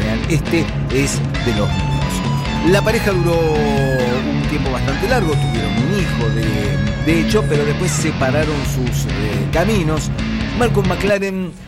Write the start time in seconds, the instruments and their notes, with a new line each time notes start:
Already playing: string section C#3 F3 G#3 C#4
0.01 fingered electric bass A1, distorted electric guitar A2, kick, china
0.24 fingered electric bass C#1, distorted electric guitar C#2, kick
0.45 fingered electric bass G#1, distorted electric guitar G#2, snare, china
0.68 fingered electric bass C#1, distorted electric guitar C#2, kick
0.90 fingered electric bass C#1, distorted electric guitar C#2, kick, china
1.12 fingered electric bass C#1, distorted electric guitar C#2, snare
1.25 floor tom
1.35 fingered electric bass C#1, distorted electric guitar C#2, string section B3, lead electric guitar F5, kick, crash, china
1.57 fingered electric bass C#1, distorted electric guitar C#2, kick
1.71 lead electric guitar A5
1.79 fingered electric bass C#1, distorted electric guitar C#2, kick, china
2.00 fingered electric bass F#1, distorted electric guitar F#2, lead electric guitar B5, kick
2.23 fingered electric bass C#1, distorted electric guitar C#2, lead electric guitar B5, snare, china
2.44 fingered electric bass D1, distorted electric guitar D2, lead electric guitar A5, kick
2.67 fingered electric bass C#1, distorted electric guitar C#2, kick, china
2.89 fingered electric bass B1, distorted electric guitar B2, lead electric guitar G#5, kick
3.11 fingered electric bass C#1, distorted electric guitar C#2, kick, china
3.33 fingered electric bass C#1, distorted electric guitar C#2, kick
3.55 fingered electric bass A1, distorted electric guitar A2, kick, china
3.77 fingered electric bass C#1, distorted electric guitar C#2, kick
3.99 fingered electric bass D1, distorted electric guitar D2, snare, china
4.43 fingered electric bass F1, distorted electric guitar F2, kick, china
4.66 fingered electric bass B1, distorted electric guitar B2, kick
4.87 fingered electric bass C#1, distorted electric guitar C#2, lead electric guitar G#5, kick, china
5.10 fingered electric bass C#1, distorted electric guitar C#2, kick
5.23 lead electric guitar F#5
5.31 fingered electric bass C#1, distorted electric guitar C#2, kick, china
5.54 fingered electric bass F#1, distorted electric guitar F#2, lead electric guitar F5, kick
5.77 fingered electric bass C#1, distorted electric guitar C#2, snare, china
5.81 lead electric guitar C#5
5.98 fingered electric bass D1, distorted electric guitar D2, kick
6.20 fingered electric bass C#1, distorted electric guitar C#2, kick, china
6.42 fingered electric bass B1, distorted electric guitar B2, kick
6.65 fingered electric bass C#1, distorted electric guitar C#2, kick, china
6.87 fingered electric bass C#1, distorted electric guitar C#2, kick
7.08 fingered electric bass A1, distorted electric guitar A2, kick, china
7.30 fingered electric bass C#1, distorted electric guitar C#2, kick
7.53 fingered electric bass D1, distorted electric guitar D2, snare, china
7.98 fingered electric bass F1, distorted electric guitar F2, snare
8.19 fingered electric bass B1, distorted electric guitar B2, mid tom
8.32 floor tom
8.42 fingered electric bass C#1, distorted electric guitar C#2, string section C#3 G#3 C#4 F4, kick, crash, china
8.64 fingered electric bass C#1, distorted electric guitar C#2, kick
8.86 fingered electric bass C#1, distorted electric guitar C#2, kick, china
9.09 fingered electric bass F1, distorted electric guitar F2, kick
9.31 fingered electric bass C#1, distorted electric guitar C#2, snare, china
9.53 fingered electric bass C#1, distorted electric guitar C#2, kick
9.75 fingered electric bass C#1, distorted electric guitar C#2, kick, china
9.97 fingered electric bass C#1, distorted electric guitar C#2, kick
10.18 fingered electric bass A1, distorted electric guitar A2, kick, china
10.40 fingered electric bass C#1, distorted electric guitar C#2, kick
10.62 fingered electric bass C#1, distorted electric guitar C#2, kick, china
10.84 fingered electric bass F1, distorted electric guitar F2, kick
11.04 fingered electric bass C#1, distorted electric guitar C#2, china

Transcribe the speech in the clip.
Digan, este es de los míos. La pareja duró un tiempo bastante largo, tuvieron un hijo de, de hecho, pero después separaron sus eh, caminos. Malcolm McLaren